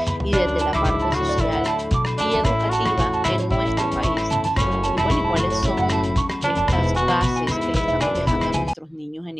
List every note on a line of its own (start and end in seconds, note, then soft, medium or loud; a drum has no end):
0.00 0.28 E2 medium
0.00 0.34 E3 medium
0.00 0.31 B3 medium
0.00 0.31 G#4 medium
0.07 0.32 E4 medium
0.07 0.15 B5 medium
0.07 mid tom medium
0.07 low conga medium
0.07 shekere medium
0.20 floor tom medium
0.33 0.68 D2 loud
0.33 0.72 F#2 medium
0.33 2.42 D3 medium
0.33 1.13 A3 medium
0.33 0.71 D4 medium
0.33 0.42 D5 medium
0.33 kick medium
0.33 cross-stick medium
0.33 closed hi-hat medium
0.33 low agogo medium
0.33 shekere medium
0.48 shekere soft
0.59 0.69 A5 medium
0.59 closed hi-hat soft
0.59 shekere medium
0.73 1.12 C#2 medium
0.73 1.16 E4 medium
0.73 0.82 D6 medium
0.73 cross-stick medium
0.73 closed hi-hat soft
0.73 high conga medium
0.73 low agogo medium
0.77 1.19 G#2 medium
0.85 1.90 F#3 medium
0.85 2.18 D4 medium
0.85 0.95 D6 medium
0.85 kick medium
0.85 closed hi-hat soft
0.85 shekere medium
1.00 1.09 A5 medium
1.00 shekere soft
1.12 1.35 D2 medium
1.12 2.46 A3 medium
1.12 1.42 F#4 loud
1.12 cross-stick medium
1.12 closed hi-hat medium
1.12 high conga medium
1.12 low conga medium
1.12 low agogo medium
1.17 1.42 A2 medium
1.26 1.36 D5 medium
1.26 closed hi-hat soft
1.38 2.42 A2 medium
1.38 1.94 A2 medium
1.38 1.93 E4 medium
1.38 kick medium
1.38 closed hi-hat soft
1.38 high conga medium
1.38 shekere loud
1.42 1.49 D5 medium
1.52 1.87 D2 medium
1.52 1.62 F#5 medium
1.52 shekere soft
1.65 1.75 A5 medium
1.65 cross-stick medium
1.65 closed hi-hat medium
1.65 low agogo medium
1.65 shekere medium
1.79 closed hi-hat soft
1.79 shekere soft
1.91 2.15 B2 loud
1.91 2.42 F#3 medium
1.91 2.01 D6 medium
1.91 kick medium
1.91 closed hi-hat medium
1.91 shekere medium
2.05 cross-stick medium
2.05 low agogo medium
2.05 shekere soft
2.18 2.48 F#2 medium
2.18 2.46 D4 medium
2.18 2.43 D4 soft
2.18 2.28 A5 medium
2.18 closed hi-hat medium
2.18 low conga medium
2.18 shekere medium
2.32 2.44 D2 medium
2.32 2.40 A5 medium
2.32 closed hi-hat medium
2.32 high conga medium
2.32 shekere soft
2.44 2.80 A1 loud
2.44 3.50 A2 medium
2.44 2.76 A2 medium
2.44 3.26 C#4 medium
2.44 2.71 E4 loud
2.44 2.53 C#5 medium
2.44 muted steel-string acoustic guitar stroke medium
2.44 kick medium
2.44 cross-stick medium
2.44 closed hi-hat medium
2.44 low agogo medium
2.44 shekere medium
2.60 shekere soft
2.70 2.98 E4 medium
2.70 3.24 F#4 loud
2.70 2.80 A5 medium
2.70 closed hi-hat medium
2.70 shekere medium
2.76 3.27 A2 loud
2.86 3.20 E2 medium
2.86 2.93 C#6 medium
2.86 cross-stick medium
2.86 closed hi-hat soft
2.86 high conga medium
2.86 low agogo medium
2.98 4.04 E3 medium
2.98 3.07 C#6 medium
2.98 muted steel-string acoustic guitar stroke medium
2.98 kick medium
2.98 closed hi-hat medium
2.98 shekere medium
3.13 3.20 A5 medium
3.13 shekere soft
3.24 3.39 G#2 medium
3.24 3.48 A2 medium
3.24 4.31 C#4 medium
3.24 3.36 E4 medium
3.24 cross-stick medium
3.24 closed hi-hat soft
3.24 high conga medium
3.24 low conga medium
3.24 low agogo medium
3.24 shekere medium
3.38 3.46 C#5 medium
3.38 closed hi-hat soft
3.38 shekere soft
3.50 4.54 A2 medium
3.50 3.81 A2 medium
3.50 3.80 E4 loud
3.50 3.59 C#5 medium
3.50 kick medium
3.50 closed hi-hat medium
3.50 high conga medium
3.50 shekere medium
3.66 3.76 A1 medium
3.66 3.72 E5 medium
3.66 shekere soft
3.77 4.09 E2 medium
3.77 4.05 C#4 medium
3.77 3.86 A5 medium
3.77 cross-stick medium
3.77 closed hi-hat medium
3.77 low agogo medium
3.77 shekere medium
3.92 4.26 A1 medium
3.92 closed hi-hat soft
3.92 shekere soft
4.03 4.58 E3 medium
4.03 4.44 E4 medium
4.03 4.12 C#6 medium
4.03 kick medium
4.03 closed hi-hat medium
4.03 shekere medium
4.08 4.46 A2 medium
4.17 cross-stick medium
4.17 low agogo medium
4.17 shekere soft
4.30 4.54 G1 medium
4.30 4.55 C#4 medium
4.30 4.38 A5 medium
4.30 closed hi-hat medium
4.30 low conga medium
4.30 shekere medium
4.44 4.52 A5 medium
4.44 closed hi-hat medium
4.44 high conga medium
4.44 shekere soft
4.57 4.92 F#1 loud
4.57 6.70 F#2 medium
4.57 5.35 A3 medium
4.57 4.94 C#4 medium
4.57 4.65 C#5 medium
4.57 kick loud
4.57 cross-stick medium
4.57 closed hi-hat medium
4.57 low agogo medium
4.57 shekere loud
4.62 4.97 F#2 medium
4.72 shekere soft
4.84 5.09 C#4 medium
4.84 4.91 A5 medium
4.84 closed hi-hat soft
4.84 shekere medium
4.97 5.37 E1 medium
4.97 5.42 G#2 medium
4.97 5.41 E4 loud
4.97 5.05 A5 medium
4.97 cross-stick medium
4.97 closed hi-hat soft
4.97 high conga medium
4.97 low agogo medium
5.10 6.15 F#3 medium
5.10 6.42 C#4 medium
5.10 5.18 C#6 medium
5.10 kick medium
5.10 closed hi-hat soft
5.10 shekere medium
5.24 5.31 A5 medium
5.36 5.60 F#1 medium
5.36 6.69 A3 medium
5.36 5.67 F#4 medium
5.36 cross-stick medium
5.36 closed hi-hat medium
5.36 high conga medium
5.36 low conga medium
5.36 low agogo medium
5.36 shekere medium
5.41 5.66 A2 medium
5.50 5.58 C#5 medium
5.50 closed hi-hat soft
5.50 shekere soft
5.62 6.17 A2 medium
5.62 6.16 C#3 medium
5.62 6.17 E4 medium
5.62 5.72 C#5 medium
5.62 kick medium
5.62 closed hi-hat soft
5.62 high conga medium
5.62 shekere loud
5.77 6.11 F#1 loud
5.77 5.85 F#5 medium
5.77 shekere soft
5.89 5.99 A5 medium
5.89 cross-stick medium
5.89 closed hi-hat soft
5.89 low agogo medium
5.89 shekere medium
6.03 closed hi-hat soft
6.03 shekere soft
6.16 6.39 E2 medium
6.16 6.66 F#3 medium
6.16 6.24 C#6 medium
6.16 kick medium
6.16 closed hi-hat soft
6.16 shekere medium
6.29 cross-stick medium
6.29 low agogo medium
6.29 shekere soft
6.42 6.69 C#4 soft
6.42 6.68 D4 loud
6.42 6.51 A5 medium
6.42 closed hi-hat soft
6.42 low conga medium
6.42 shekere medium
6.47 6.70 F#2 medium
6.55 6.67 F#1 medium
6.55 6.64 A5 medium
6.55 closed hi-hat soft
6.55 high conga medium
6.55 shekere soft
6.68 7.03 E1 loud
6.68 8.73 E3 medium
6.68 7.21 B3 medium
6.68 6.77 B4 medium
6.68 kick loud
6.68 cross-stick medium
6.68 closed hi-hat medium
6.68 low agogo medium
6.68 shekere loud
6.72 6.96 G#2 medium
6.72 6.95 E4 loud
6.83 shekere soft
6.94 7.22 E4 medium
6.94 7.45 F#4 loud
6.94 7.03 G#5 medium
6.94 closed hi-hat soft
6.94 shekere medium
6.99 7.47 B2 loud
7.08 7.43 B1 medium
7.08 7.17 B5 medium
7.08 cross-stick medium
7.08 closed hi-hat soft
7.08 high conga medium
7.08 low agogo medium
7.08 shekere soft
7.21 7.48 B3 medium
7.21 7.29 B5 medium
7.21 kick medium
7.21 closed hi-hat medium
7.21 low conga medium
7.21 shekere medium
7.36 7.43 G#5 medium
7.36 shekere soft
7.47 7.71 E2 medium
7.47 7.74 G#2 medium
7.47 7.62 A3 medium
7.47 cross-stick medium
7.47 closed hi-hat soft
7.47 high conga medium
7.47 low conga medium
7.47 low agogo medium
7.47 shekere medium
7.51 7.74 E4 medium
7.61 8.26 B3 medium
7.61 closed hi-hat soft
7.61 shekere soft
7.74 8.01 G#2 medium
7.74 8.73 B2 medium
7.74 8.00 E4 loud
7.74 7.82 B4 medium
7.74 kick medium
7.74 closed hi-hat medium
7.74 high conga medium
7.74 shekere loud
7.88 7.99 E1 medium
7.88 7.95 E5 medium
7.88 shekere soft
8.00 8.27 F#2 medium
8.00 8.26 D4 medium
8.00 8.08 G#5 medium
8.00 cross-stick medium
8.00 closed hi-hat soft
8.00 low conga medium
8.00 low agogo medium
8.00 shekere medium
8.15 8.48 E1 medium
8.15 closed hi-hat soft
8.15 shekere soft
8.27 8.66 G#2 medium
8.27 8.54 B3 medium
8.27 8.65 E4 medium
8.27 8.35 B5 medium
8.27 kick medium
8.27 closed hi-hat medium
8.27 shekere medium
8.41 cross-stick medium
8.41 high conga medium
8.41 low agogo medium
8.41 shekere soft
8.53 8.73 C#2 medium
8.53 8.73 B3 medium
8.53 8.62 G#5 medium
8.53 closed hi-hat medium
8.53 low conga medium
8.53 shekere medium
8.67 8.73 G#5 medium
8.67 closed hi-hat medium
8.67 high conga medium
8.67 shekere soft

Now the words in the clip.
y desde la parte social y educativa en nuestro país. Y bueno, ¿y cuáles son estas bases que le estamos dejando a nuestros niños en